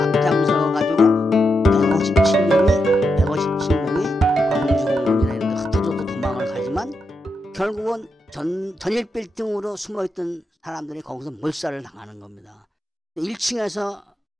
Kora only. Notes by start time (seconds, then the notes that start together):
Already playing: D3 G4
0.14 D3
0.31 G4
0.48 D4
0.81 D5
0.98 A2
1.32 A3
1.65 G2
1.83 C#5
2.00 C#5
2.16 G2
2.34 C#5
2.50 G3
2.84 C#5
3.02 D3
3.37 G3
3.70 D3
3.87 G4
4.04 G4
4.21 D3
4.38 G4
4.55 D4
4.89 D5
5.06 A2
5.41 A3
5.74 G2
5.91 C#5
6.07 C#5
6.25 G2
6.41 C#5
6.58 G3
6.93 C#5
7.09 D3
7.44 G3
7.77 D3
8.03 A5
8.11 G5
8.19 F#5
8.28 D3 E5
8.37 D5
8.46 C#5
8.54 D5
8.62 D4 E5
8.71 D5
8.79 C#5
8.87 B4
8.95 A4
9.03 G4
9.13 A2 A4
9.21 G4
9.29 F#4
9.38 G4
9.46 A3 F#4
9.54 E4
9.63 D4
9.71 E4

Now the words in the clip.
앞장 세워 가지고 157명이 157명이 광주 공원이나 이런 데 흩어져서 도망을 가지만 결국은 전, 전일 빌딩으로 숨어있던 사람들이 거기서 몰살을 당하는 겁니다. 1층에서